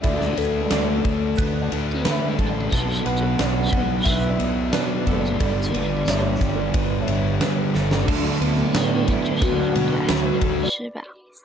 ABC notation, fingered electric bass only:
X:1
M:4/4
L:1/8
Q:1/4=90
K:D
V:1 name="Fingered electric bass" clef=bass
D,, D,, D,, D,, D,, D,, D, A,,, | B,,, B,,, B,,, B,,, B,,, B,,, B,, F,,, | G,,, G,,, G,,, G,,, G,,, G,,, G,, G,,, | D,, D,, A,,2 D,, B,, D,, D,, |]